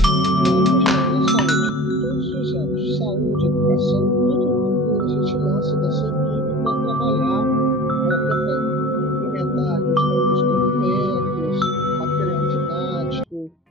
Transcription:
Already playing: ambient pad D3 F#3 A3 C4 F#4
0.04 synth bell D6, closed hi-hat
0.24 closed hi-hat
0.45 closed hi-hat
0.66 closed hi-hat
0.87 clap
1.28 synth bell E6, closed hi-hat
1.39 cross-stick
1.49 synth bell F#6, closed hi-hat
1.69 ambient pad D3 G3 B3 F#4 B4, synth bell E6
3.35 synth bell D6
5.00 ambient pad A3 C4 F#4 C5, synth bell E6
6.66 synth bell D6
7.90 synth bell E6
8.11 synth bell F#6
8.31 ambient pad G3 B3 B4, synth bell E6
9.97 synth bell D6
11.62 ambient pad D3 A3 C4 C5, synth bell E6

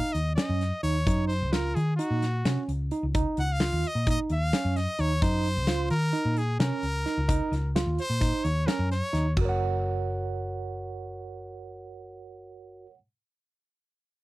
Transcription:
Already playing: tine electric piano D#4, trumpet F5
0.13 picked electric bass D#2, trumpet D#5, closed hi-hat
0.36 tine electric piano C#4, trumpet D#5, snare, closed hi-hat
0.49 picked electric bass F#2
0.61 snare, closed hi-hat
0.83 picked electric bass D#2, tine electric piano D#4, trumpet C#5, closed hi-hat
1.07 picked electric bass F#2, tine electric piano D#4, kick, closed hi-hat
1.28 trumpet C5, closed hi-hat
1.42 picked electric bass C#2
1.52 tine electric piano F4, trumpet A#4, snare, closed hi-hat
1.75 picked electric bass D#3, trumpet G#4, closed hi-hat
1.96 tine electric piano D#4, trumpet F#4, closed hi-hat
2.11 picked electric bass A#2
2.22 snare, closed hi-hat
2.45 picked electric bass C3, tine electric piano C#4, snare, closed hi-hat
2.68 picked electric bass C#2, closed hi-hat
2.91 tine electric piano D#4, closed hi-hat
3.03 picked electric bass C#2
3.14 tine electric piano D#4, kick, closed hi-hat
3.37 picked electric bass C#2, trumpet F#5, closed hi-hat
3.53 trumpet F5
3.60 tine electric piano F4, snare, closed hi-hat
3.73 picked electric bass D#2
3.84 trumpet D#5, closed hi-hat
3.95 picked electric bass A#2
4.07 tine electric piano D#4, trumpet D#5, kick, closed hi-hat
4.30 picked electric bass D#2, trumpet F5, closed hi-hat
4.53 tine electric piano C#4, snare, closed hi-hat
4.65 picked electric bass F#2
4.76 trumpet D#5, snare, closed hi-hat
4.98 picked electric bass D#2, tine electric piano D#4, trumpet C#5, closed hi-hat
5.22 picked electric bass F#2, tine electric piano D#4, trumpet C5, kick, closed hi-hat
5.45 closed hi-hat
5.57 picked electric bass C#2
5.67 tine electric piano F4, snare, closed hi-hat
5.90 picked electric bass D#3, trumpet A#4, closed hi-hat
6.13 tine electric piano D#4, closed hi-hat
6.25 picked electric bass A#2
6.36 trumpet G#4, closed hi-hat
6.60 picked electric bass C3, tine electric piano C#4, trumpet A#4, snare, closed hi-hat
6.83 picked electric bass C#2, closed hi-hat
7.06 tine electric piano D#4, snare, closed hi-hat
7.18 picked electric bass C#2
7.28 tine electric piano D#4, kick, closed hi-hat
7.52 picked electric bass C#2, snare, closed hi-hat
7.75 tine electric piano F4, snare, closed hi-hat
7.86 picked electric bass D#2
7.98 trumpet C5, closed hi-hat
8.10 picked electric bass A#2
8.21 tine electric piano D#4, kick, closed hi-hat
8.44 picked electric bass D#2, trumpet C#5, closed hi-hat
8.67 tine electric piano C#4, trumpet A#4, snare, closed hi-hat
8.79 picked electric bass F#2
8.91 trumpet C#5, snare, closed hi-hat
9.13 picked electric bass D#2, tine electric piano D#4, snare, closed hi-hat
9.37 picked electric bass F#1, tine electric piano F#4, kick, china
9.41 tine electric piano A#4 C#5
9.49 tine electric piano F#5

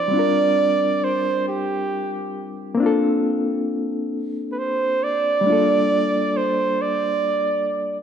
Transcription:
Already playing: reed electric piano E4 A4, flugelhorn D5
0.08 reed electric piano G3 C4
0.13 reed electric piano D4 F4
0.19 reed electric piano A#4
1.04 flugelhorn C5
1.48 flugelhorn G4
2.75 reed electric piano A#3 C4
2.80 reed electric piano D4 F4
2.86 reed electric piano A4
4.52 flugelhorn B4
4.59 flugelhorn C5
5.03 flugelhorn D5
5.41 reed electric piano G3 A3
5.47 reed electric piano A#3 D4 F4
5.52 reed electric piano A4
6.37 flugelhorn C5
6.82 flugelhorn D5

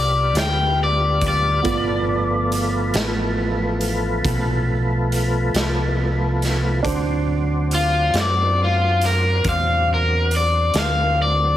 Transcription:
Already playing: fingered electric bass C2, tonewheel organ G3 B3 F4, upright piano B3 F4 A5, overdriven electric guitar D5
0.33 fingered electric bass D2, snare, closed hi-hat
0.39 overdriven electric guitar G5
0.84 overdriven electric guitar D5
1.21 kick, closed hi-hat
1.28 overdriven electric guitar D5
1.62 fingered electric bass G1, tonewheel organ F3 A3 B3, upright piano B3 F4 B4, kick, closed hi-hat
2.52 closed hi-hat
2.94 fingered electric bass A1, snare, closed hi-hat
3.81 closed hi-hat
4.24 fingered electric bass B1, kick, closed hi-hat
5.12 closed hi-hat
5.53 fingered electric bass C2, snare, closed hi-hat
6.42 snare, closed hi-hat
6.83 fingered electric bass D2, tonewheel organ F#3 C4 D4, upright piano D4 C5, kick, closed hi-hat
7.71 overdriven electric guitar F4, closed hi-hat
8.14 fingered electric bass F#2, snare, closed hi-hat
8.21 overdriven electric guitar D5
8.64 overdriven electric guitar F4
9.01 snare, closed hi-hat
9.06 overdriven electric guitar A#4
9.44 fingered electric bass E2, kick, closed hi-hat
9.49 overdriven electric guitar F5
9.94 overdriven electric guitar A#4
10.31 closed hi-hat
10.36 overdriven electric guitar D5
10.74 fingered electric bass D2, snare, closed hi-hat
10.79 overdriven electric guitar F5
11.22 overdriven electric guitar D5

